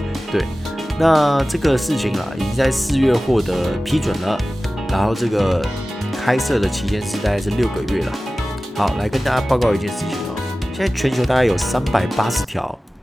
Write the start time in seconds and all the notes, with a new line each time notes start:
Already playing: F#1 G#3 C#4 D#4 E4 G#4 A#4 C#5
0.03 E3 A#3 D#4 G#4
0.15 snare, closed hi-hat
0.28 E3 A#3 D#4 G#4
0.40 E1 E3 A#3 D#4 G#4, kick, open hi-hat
0.53 muted clean electric guitar stroke
0.64 G#3 C#4 D#4 E4 A#4, muted clean electric guitar stroke, closed hi-hat
0.78 E3 A#3 D#4 G#4, snare
0.90 F#1 E3 A#3 D#4 G#4, kick, closed hi-hat
1.03 muted clean electric guitar stroke
1.14 muted clean electric guitar stroke, snare, closed hi-hat
1.27 muted clean electric guitar stroke
1.39 A#1 E3 A#3 D#4 G#4, kick, open hi-hat
1.52 muted clean electric guitar stroke
1.64 B1 G#3 C#4 D#4 F#4 G#4 A#4, kick, closed hi-hat
1.71 B4
1.90 G#3 C#4 D#4 G#4, closed hi-hat
2.02 B2 G#3 C#4 D#4 G#4
2.14 snare, closed hi-hat
2.28 muted clean electric guitar stroke
2.39 B1 G#3 C#4 D#4 G#4, open hi-hat
2.53 muted clean electric guitar stroke
2.64 B1 G#3 C#4 D#4 F#4 G#4, kick, closed hi-hat
2.78 muted clean electric guitar stroke
2.89 F#1, muted clean electric guitar stroke, kick, closed hi-hat
3.02 G#3 C#4 D#4 G#4
3.14 G#3 C#4 D#4 G#4, snare, closed hi-hat
3.27 G#1, muted clean electric guitar stroke
3.39 F1, muted clean electric guitar stroke, open hi-hat
3.52 F#1 G#3 C#4 D#4 G#4
3.64 F1 F3 G#3 B3 D#4 F4 G4 G#4 A#4, closed hi-hat
3.71 B4
3.77 muted clean electric guitar stroke
3.89 F1 F3 B3 D#4 G#4, closed hi-hat
4.02 F3 B3 D#4 G#4, snare
4.14 muted clean electric guitar stroke, snare, closed hi-hat
4.27 F3 B3 D#4 G#4
4.39 G#1 F3 B3 D#4 G#4, kick, open hi-hat
4.52 muted clean electric guitar stroke
4.64 A#1 G#3 D4 F4 F#4 A#4, muted clean electric guitar stroke, kick, closed hi-hat
4.77 F#3 A#3 D4 G#4
4.89 B1 F#3 A#3 D4 G#4, kick, closed hi-hat
5.02 muted clean electric guitar stroke
5.15 muted clean electric guitar stroke, snare
5.27 muted clean electric guitar stroke, high tom
5.38 F#1 F#3 A#3 D4 G#4, mid tom
5.51 muted clean electric guitar stroke, floor tom
5.63 G#1 F#3 G#3 B3 D#4 F#4 G#4 A#4 B4, kick, crash
5.77 closed hi-hat
5.89 F#3 B3 D#4 G#4, closed hi-hat
6.00 G#2 F#3 B3 D#4 G#4, closed hi-hat
6.13 G#3 B3 D#4 F#4 C#5, muted clean electric guitar stroke, snare
6.26 muted clean electric guitar stroke, closed hi-hat
6.37 C#2 F#3 G#3 B3 D#4 F#4 G#4 B4, open hi-hat
6.51 muted clean electric guitar stroke, closed hi-hat
6.63 B1 F#3 B3 D#4 G#4, kick, closed hi-hat
6.76 muted clean electric guitar stroke, closed hi-hat
6.88 F#1, muted clean electric guitar stroke, kick, closed hi-hat
7.01 F#3 B3 D#4 G#4, closed hi-hat
7.14 F#3 B3 D#4 G#4, snare
7.26 G#1, muted clean electric guitar stroke, kick, closed hi-hat
7.38 G#1, muted clean electric guitar stroke, closed hi-hat
7.51 A#1 F#3 B3 D#4 G#4, closed hi-hat
7.63 B1 D#3 F#3 A3 C#4 D#4 F#4 G#4 A4, kick, closed hi-hat
7.76 muted clean electric guitar stroke, closed hi-hat
7.88 D#3 A3 C#4 G#4, kick, closed hi-hat
8.00 B1 D#3 A3 C#4 G#4, snare, closed hi-hat
8.13 A3 C#4 D4 F#4 G#4, snare
8.19 D#4
8.26 D#3 A3 C#4 G#4, closed hi-hat
8.38 B1 D#3 F#3 A3 C#4 D#4 G#4 A4, kick, open hi-hat
8.51 muted clean electric guitar stroke, closed hi-hat
8.63 muted clean electric guitar stroke, closed hi-hat
8.75 D#3 A3 C#4 G#4, snare, closed hi-hat
8.87 C#2 D#3 A3 C#4 G#4, kick, closed hi-hat
9.00 muted clean electric guitar stroke, closed hi-hat
9.13 G#1, muted clean electric guitar stroke, snare
9.25 muted clean electric guitar stroke, snare, closed hi-hat
9.37 C#2 D#3 A3 C#4 G#4, closed hi-hat
9.49 muted clean electric guitar stroke, closed hi-hat
9.62 E2 D#3 F#3 B3 D#4 E4 G#4, kick, closed hi-hat
9.75 closed hi-hat
9.87 F#3 B3 D#4 G#4, closed hi-hat
9.99 E3 F#3 B3 D#4 G#4, closed hi-hat
10.12 F#3 B3 D#4 E4 G#4, muted clean electric guitar stroke, snare
10.25 muted clean electric guitar stroke, closed hi-hat
10.36 F#2 F#3 G#3 B3 D#4 F#4 G#4 B4, open hi-hat
10.49 muted clean electric guitar stroke, closed hi-hat
10.62 E2 F#3 B3 D#4 G#4, kick, closed hi-hat
10.74 muted clean electric guitar stroke, closed hi-hat
10.86 B1, muted clean electric guitar stroke, kick, closed hi-hat
10.99 F#3 B3 D#4 G#4, closed hi-hat
11.11 F#3 B3 D#4 G#4, snare
11.24 C#2, muted clean electric guitar stroke, kick, closed hi-hat
11.36 F#1, muted clean electric guitar stroke, closed hi-hat
11.49 G#1 F#3 B3 D#4 G#4, closed hi-hat
11.60 A#1 F3 G#3 B3 D4 F4 G#4 A#4 B4, kick, closed hi-hat
11.74 muted clean electric guitar stroke, closed hi-hat
11.86 F3 B3 D4 G#4, kick, closed hi-hat
11.99 A#2 F3 B3 D4 G#4, closed hi-hat
12.11 G#3 B3 D4 F4 A4, muted clean electric guitar stroke, snare
12.18 A#4
12.24 F3 B3 D4 G#4, closed hi-hat
12.34 A#1 F3 G#3 B3 D4 F4 G#4 B4, kick, open hi-hat